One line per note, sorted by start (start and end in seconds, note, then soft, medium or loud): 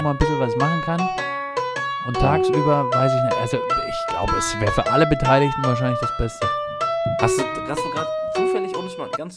0.00 0.20 C#5 medium
0.21 0.59 A#4 medium
0.60 0.97 C#5 medium
0.98 1.17 F#4 medium
1.18 1.55 C#4 medium
1.57 1.75 B4 medium
1.76 2.14 C#5 medium
2.14 2.52 F#4 medium
2.53 2.91 B4 medium
2.92 3.30 E5 medium
3.31 3.69 B4 medium
3.70 4.07 E5 medium
4.08 4.27 A4 medium
4.28 4.66 E4 medium
4.67 4.86 C#5 medium
4.86 5.24 E5 medium
5.25 5.62 A4 medium
5.64 6.01 D5 medium
6.03 6.40 E5 medium
6.42 6.79 D5 medium
6.81 7.18 E5 medium
7.19 7.38 F#4 medium
7.39 7.76 D#4 medium
7.77 7.96 B4 medium
7.96 8.34 D#5 medium
8.35 8.73 F#4 medium
8.74 9.12 B4 medium
9.13 9.18 E5 medium